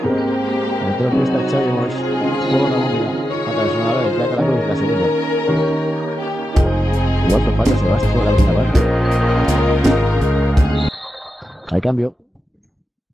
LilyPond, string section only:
\new Staff \with { instrumentName = "String section" } { \time 6/8 \key aes \major \tempo 4. = 55 << { g'4. ges'4 aes'8~ | aes'4. des''4 c''8 | bes'2~ bes'8 g'8 | aes'4. c''4. |
bes'2~ bes'8 aes'8 | } \\ { <bes c'>4. ees'4 <c' f'>8~ | <c' f'>4. <f' aes'>4. | des'2~ des'8 r8 | <c' ees'>4. <ees' aes'>4. |
<des' f'>2~ <des' f'>8 <c' ees'>8 | } >> }